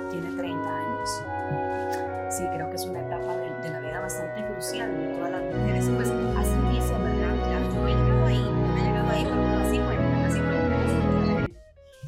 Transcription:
Already playing: harp F#2 A#3 F#4 A#4, bassoon F#3, clarinet C#4, oboe A#4
0.07 harp C#4
0.45 harp G#2, bassoon G#3, clarinet E4, oboe B4, flute section B5
0.84 harp E4 B4
1.22 harp F#2, bassoon F#3, clarinet D#4, flute section G#5
1.63 harp D#4 B4
2.05 harp F#2, clarinet F#4, oboe A#4, flute section F#5
2.47 harp F#4 A#4
2.91 harp B2, bassoon B2, flute section E5
2.97 oboe B4
3.37 harp B3
3.82 bassoon D#3, harp B4, flute section D#5
4.26 bassoon B2, harp F#4
4.67 bassoon D#3, french horn section C#4, violin section E4, harp B4, clarinet C#5
5.11 bassoon C#3, harp F#4
5.50 double bass section B1, harp B2, cello section B2, bassoon B2, trombone section D#3 F#3, viola section B3 F#4, french horn section B3, violin section D#4 F#5, clarinet B4, oboe D#5, flute section F#5
5.69 harp F#3, viola section D#4 B4, violin section D#5
5.87 harp B3, viola section B3 F#4, violin section C#4 F#5, clarinet A#4
5.91 french horn section A#3
6.05 harp D#4, viola section D#4 B4, violin section D#5
6.24 double bass section B1, cello section B2, french horn section G#3, violin section B3 F#5, viola section B3 F#4, clarinet G#4, harp B4
6.43 harp D#4, viola section D#4 B4, violin section D#5
6.62 french horn section F#3, violin section A#3 F#5, viola section B3 F#4, clarinet F#4, harp D#5
6.78 viola section D#4 B4, violin section D#5, harp B5
6.96 double bass section B1, cello section B2, viola section B3 F#4, violin section B3 F#5, clarinet G#4
7.01 french horn section G#3, harp D#5
7.17 viola section D#4 B4, harp B4, violin section D#5
7.35 french horn section F#3, violin section A#3 F#5, viola section B3 F#4, harp D#4, clarinet F#4
7.52 harp F#3, viola section D#4 B4, violin section D#5
7.70 double bass section B1, cello section B2, bassoon B2, harp B2, trombone section D#3 G#3, viola section B3 G#4, violin section B3 B4, clarinet G#4, oboe D#5, flute section G#5
7.75 french horn section G#3
7.89 harp G#3, viola section D#4 B4, violin section D#5
8.06 viola section B3 G#4, harp B3, violin section B4
8.25 viola section D#4 B4, harp D#4, violin section D#5
8.43 double bass section B1, bassoon B2, cello section B2, french horn section D#3, violin section G#3 B4, viola section B3 G#4, clarinet D#4, harp B4, oboe D#5, flute section G#5
8.63 viola section D#4 B4, harp D#4, violin section D#5
8.84 viola section B3 G#4, violin section B4, harp D#5
9.02 viola section D#4 B4, violin section D#5, harp B5
9.22 double bass section B1, bassoon B2, cello section B2, viola section B3 G#4, french horn section D#4, violin section G#4 B4, oboe D#5, harp D#5, clarinet D#5, flute section G#5
9.41 viola section D#4 B4, harp B4, violin section D#5
9.59 viola section B3 G#4, harp D#4, violin section B4
9.77 harp G#3, viola section D#4 B4, violin section D#5
9.95 double bass section E1, cello section E2, bassoon E3, harp E3, trombone section E3 G#3, french horn section C#4, violin section E4 C#5, viola section E4 G#4, clarinet C#5, oboe E5, flute section G#5
10.13 harp C#4, viola section C#4 E4, violin section E5
10.30 french horn section B3, violin section D#4 C#5, viola section E4 G#4, harp E4, clarinet B4
10.48 viola section C#4 E4, harp G#4, violin section E5
10.65 double bass section E1, cello section E2, french horn section A#3, violin section C#4 C#5, viola section E4 G#4, clarinet A#4, harp C#5
10.84 viola section C#4 E4, violin section E5, harp E5
11.00 french horn section G#3, violin section B3 C#5, viola section E4 G#4, clarinet G#4, harp G#5
11.18 viola section C#4 E4, violin section E5, harp C#6
11.34 double bass section E1, cello section E2, french horn section A#3, violin section C#4 C#5, viola section E4 G#4, clarinet A#4, harp G#5

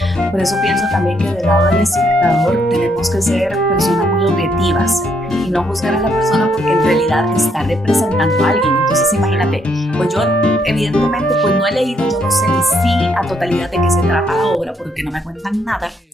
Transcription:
Already playing: steel-string acoustic guitar F2
0.15 steel-string acoustic guitar A#3 D4 F4, flugelhorn F5
0.39 steel-string acoustic guitar C3, flugelhorn G5
0.68 steel-string acoustic guitar G3 C4 E4
0.91 steel-string acoustic guitar G2
1.19 steel-string acoustic guitar G3 C4 E4
1.43 steel-string acoustic guitar F2, flugelhorn D5
1.70 steel-string acoustic guitar A3 C4 F4, flugelhorn E5
1.94 steel-string acoustic guitar C3, flugelhorn F5
2.23 steel-string acoustic guitar A3 C4 F4
2.46 steel-string acoustic guitar A#2, flugelhorn A#4
2.74 steel-string acoustic guitar A#3 D4 F4
2.98 steel-string acoustic guitar F2
3.26 steel-string acoustic guitar A#3 D4 F4
3.50 steel-string acoustic guitar C3, flugelhorn G4
3.79 steel-string acoustic guitar G3 C4 E4, flugelhorn A4
4.01 steel-string acoustic guitar G2, flugelhorn G4
4.28 steel-string acoustic guitar G3 C4 E4, flugelhorn F4
4.52 steel-string acoustic guitar F2
4.79 steel-string acoustic guitar A3 C4 F4
5.04 steel-string acoustic guitar C3
5.31 steel-string acoustic guitar A3 C4 F4
5.55 steel-string acoustic guitar F2
5.82 steel-string acoustic guitar A3 C4 F4, flugelhorn G4
6.07 steel-string acoustic guitar C3, flugelhorn A4
6.33 steel-string acoustic guitar A3 C4 F4
6.57 steel-string acoustic guitar D3
6.62 flugelhorn A4
6.84 steel-string acoustic guitar A3 D4 F4
6.89 flugelhorn A#4
7.08 steel-string acoustic guitar A2, flugelhorn F4
7.35 steel-string acoustic guitar A3 D4 F4
7.60 steel-string acoustic guitar G2
7.88 steel-string acoustic guitar B3 D4 G4, flugelhorn A4
8.11 steel-string acoustic guitar G2, flugelhorn B4
8.39 steel-string acoustic guitar B3 D4 G4
8.61 steel-string acoustic guitar C3, flugelhorn C5
8.90 steel-string acoustic guitar C4 E4 G4, flugelhorn D5
9.13 steel-string acoustic guitar G2, flugelhorn G4
9.42 steel-string acoustic guitar C4 E4 G4
9.65 steel-string acoustic guitar D3
9.92 steel-string acoustic guitar A3 D4 F4, flugelhorn A4
10.16 steel-string acoustic guitar A2, flugelhorn D5
10.43 steel-string acoustic guitar A3 D4 F4
10.67 steel-string acoustic guitar D3
10.93 steel-string acoustic guitar A#3 D4 G4, flugelhorn C5
11.19 steel-string acoustic guitar D3, flugelhorn D5
11.46 steel-string acoustic guitar A#3 D4 G4
11.71 steel-string acoustic guitar C3
11.98 steel-string acoustic guitar C4 E4 G4, flugelhorn A#4
12.21 steel-string acoustic guitar G2, flugelhorn C5
12.47 steel-string acoustic guitar C4 E4 G4
12.72 steel-string acoustic guitar F2, flugelhorn F5
13.00 steel-string acoustic guitar C4 F4 A4
13.23 steel-string acoustic guitar C3
13.51 steel-string acoustic guitar C4 F4 A4
13.74 steel-string acoustic guitar F2, flugelhorn F4
14.02 steel-string acoustic guitar C4 F4 A4, flugelhorn G4
14.27 steel-string acoustic guitar C3, flugelhorn A4

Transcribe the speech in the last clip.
Por eso pienso también que del lado del espectador tenemos que ser personas muy objetivas y no juzgar a la persona porque en realidad está representando a alguien. Entonces imagínate, pues yo evidentemente pues no he leído, yo no sé en sí a totalidad de qué se trata la obra porque no me cuentan nada